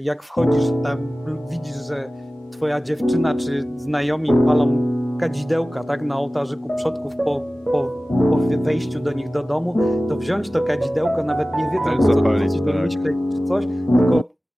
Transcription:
0.37 4.26 B2 soft
0.37 2.98 B3 soft
0.41 3.00 C#4 soft
0.41 4.27 E4 soft
0.47 4.32 A4 soft
3.00 4.27 B3 soft
3.00 4.26 C#4 soft
3.00 4.28 F#4 soft
4.28 8.08 B2 soft
4.28 8.14 B3 soft
4.28 8.13 C#4 soft
4.28 8.14 E4 soft
4.28 8.14 F#4 soft
4.28 8.14 G#4 soft
6.69 7.38 D#5 soft
7.19 7.95 C#5 soft
7.66 8.35 B4 soft
8.10 11.98 B2 soft
8.10 11.99 F#3 soft
8.14 12.00 C#4 soft
8.14 9.75 E4 soft
8.20 12.03 A4 soft
9.75 12.00 A3 soft
9.75 12.01 E4 soft
9.75 12.01 F#4 soft
9.75 10.55 B4 soft
10.56 10.86 B4 soft
10.81 11.14 C#5 soft
11.05 11.49 E5 soft
11.29 11.69 F#5 soft
11.53 11.83 A5 soft
11.77 12.10 B5 soft
11.99 13.93 F#2 soft
11.99 13.89 F#3 soft
11.99 13.94 A3 soft
12.03 13.95 E4 soft
12.03 13.96 G#4 soft
13.88 14.22 B2 soft
13.88 14.22 F#3 soft
13.93 14.22 C4 soft
13.93 14.22 D#4 soft
13.98 14.22 A4 soft

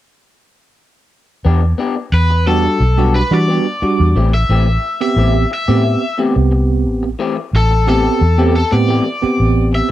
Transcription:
1.45 1.72 E2 medium
1.45 1.62 B3 medium
1.45 1.62 D4 medium
1.45 1.61 G4 medium
1.62 muted clean electric guitar stroke soft
1.78 1.96 B3 medium
1.78 1.96 D4 medium
1.78 1.95 G4 medium
1.96 muted clean electric guitar stroke soft
2.12 2.67 E2 medium
2.12 2.46 B4 medium
2.30 muted clean electric guitar stroke soft
2.46 2.80 G3 medium
2.46 2.64 B3 soft
2.46 2.80 D4 medium
2.46 2.64 D4 medium
2.46 2.81 F#4 medium
2.46 2.63 G4 medium
2.46 3.13 A4 medium
2.64 muted clean electric guitar stroke soft
2.80 3.21 B1 medium
2.80 muted clean electric guitar stroke soft
2.97 3.20 G3 medium
2.97 3.14 B3 soft
2.97 3.20 D4 medium
2.97 3.14 D4 soft
2.97 3.20 F#4 medium
2.97 3.14 G4 medium
3.15 3.32 B4 medium
3.15 muted clean electric guitar stroke soft
3.31 3.58 E3 medium
3.31 3.65 G3 medium
3.31 3.65 D4 medium
3.31 3.65 F#4 medium
3.31 4.31 D5 medium
3.48 3.65 B3 soft
3.48 3.66 D4 medium
3.48 3.65 G4 medium
3.66 muted clean electric guitar stroke soft
3.82 4.16 G3 medium
3.82 4.16 D4 medium
3.82 4.16 F#4 medium
3.82 muted clean electric guitar stroke soft
3.82 muted fingered electric bass stroke soft
4.00 4.13 E2 medium
4.15 4.43 A1 medium
4.15 4.33 E3 medium
4.15 4.33 A3 medium
4.15 4.33 C4 medium
4.15 4.32 G4 medium
4.34 4.99 E5 medium
4.34 muted clean electric guitar stroke soft
4.49 4.77 A1 medium
4.49 4.67 E3 medium
4.49 4.67 A3 medium
4.49 4.67 C4 medium
4.49 4.66 G4 medium
4.67 muted clean electric guitar stroke soft
5.01 5.45 B3 medium
5.01 5.45 C4 medium
5.01 5.45 G4 medium
5.01 5.50 E5 medium
5.01 muted clean electric guitar stroke soft
5.16 5.44 A1 medium
5.16 5.34 E3 soft
5.16 5.34 A3 soft
5.16 5.34 C4 medium
5.16 5.33 G4 medium
5.34 muted clean electric guitar stroke soft
5.51 6.18 E5 medium
5.51 muted clean electric guitar stroke soft
5.68 5.95 A2 medium
5.68 5.83 E3 soft
5.68 5.84 A3 medium
5.68 6.02 B3 medium
5.68 5.84 C4 medium
5.68 6.02 C4 medium
5.68 5.84 G4 medium
5.68 6.02 G4 medium
5.84 muted clean electric guitar stroke soft
6.18 6.35 E3 medium
6.18 6.35 A3 medium
6.18 7.08 B3 medium
6.18 7.08 C4 medium
6.18 6.34 C4 medium
6.18 7.09 G4 medium
6.18 6.34 G4 medium
6.35 6.86 C2 medium
6.35 muted clean electric guitar stroke medium
6.51 muted clean electric guitar stroke soft
6.86 7.13 A1 medium
7.03 muted clean electric guitar stroke soft
7.19 7.37 E3 medium
7.19 7.37 A3 medium
7.19 7.37 C4 medium
7.19 7.36 G4 medium
7.37 muted clean electric guitar stroke soft
7.53 8.08 A1 medium
7.53 7.88 A4 medium
7.71 muted clean electric guitar stroke soft
7.87 8.05 E3 medium
7.87 8.04 A3 soft
7.87 8.21 B3 medium
7.87 8.21 C4 medium
7.87 8.04 C4 medium
7.87 8.21 G4 medium
7.87 8.03 G4 medium
7.87 8.54 A4 medium
8.04 muted clean electric guitar stroke soft
8.21 8.62 E2 medium
8.21 muted clean electric guitar stroke soft
8.38 8.54 E3 soft
8.38 8.54 A3 medium
8.38 8.60 B3 medium
8.38 8.61 C4 medium
8.38 8.54 C4 medium
8.38 8.55 G4 medium
8.38 8.61 G4 medium
8.55 8.72 A4 medium
8.55 muted clean electric guitar stroke soft
8.72 9.00 A2 medium
8.72 9.06 B3 medium
8.72 9.06 C4 medium
8.72 9.06 G4 medium
8.72 9.71 D5 medium
8.88 9.06 E3 medium
8.88 9.05 A3 medium
8.88 9.05 C4 medium
8.88 9.04 G4 medium
9.05 muted clean electric guitar stroke soft
9.22 9.91 B3 medium
9.22 9.91 C4 medium
9.22 9.91 G4 medium
9.22 muted clean electric guitar stroke soft
9.22 muted fingered electric bass stroke soft
9.40 9.80 A1 medium
9.73 9.91 E5 medium
9.73 muted clean electric guitar stroke soft

